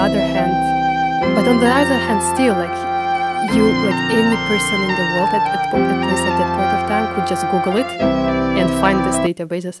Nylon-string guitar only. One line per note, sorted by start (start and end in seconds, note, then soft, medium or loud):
0.00 1.20 C3 medium
0.00 1.20 E3 loud
0.00 1.21 A3 medium
0.00 1.23 C4 medium
0.00 1.22 E4 loud
1.21 3.48 F3 medium
1.21 3.48 G3 medium
1.21 3.51 C4 medium
1.21 3.49 G4 medium
3.48 5.72 D3 medium
3.48 5.73 A#3 medium
3.48 5.75 C4 loud
3.48 5.74 F4 medium
5.73 7.99 F3 medium
5.73 7.99 G3 loud
5.73 8.01 C4 loud
5.73 8.00 G4 medium
7.99 9.27 C3 medium
7.99 9.27 E3 medium
7.99 9.27 G3 loud
7.99 9.27 C4 medium
7.99 9.27 E4 medium